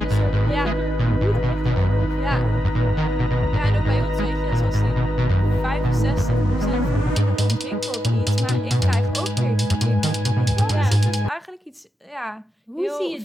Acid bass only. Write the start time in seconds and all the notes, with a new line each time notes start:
0.10 G#2
0.22 F#2
0.33 G#2
0.44 B2
0.66 G#3
0.99 A#2
1.10 F#2
1.21 G#2
1.32 B2
1.43 B2
1.65 B2
1.76 F#2
1.87 G#2
1.98 F#2
2.31 B2
2.42 G#2
2.53 B2
2.64 F#2
2.75 A#2
2.86 F#2
2.97 D#3
3.19 B2
3.30 B2
3.41 G#1
3.53 G#2
3.63 G#2
3.74 F#2
3.85 G#2
3.97 B2
4.19 G#3
4.52 A#2
4.63 F#2
4.74 G#2
4.85 B2
4.96 B2
5.18 B2
5.29 F#2
5.40 G#2
5.51 F#2
5.84 B2
5.95 G#2
6.06 B2
6.17 F#2
6.28 A#2
6.39 F#2
6.50 G#2
6.61 G#3
6.72 B3
6.83 G#2
6.94 G#2
7.05 B2
7.16 G#2
7.27 F#2
7.38 G#2
7.50 B2
7.72 G#3
8.05 A#2
8.16 F#2
8.27 G#2
8.38 B2
8.49 B2
8.71 B2
8.82 F#2
8.93 G#2
9.04 F#2
9.37 B2
9.48 G#2
9.59 B2
9.70 F#2
9.81 A#2
9.92 F#2
10.03 D#3
10.25 B2
10.36 B2
10.47 G#1
10.58 G#2
10.69 G#2
10.80 F#2
10.91 G#2
11.02 B2
11.25 G#3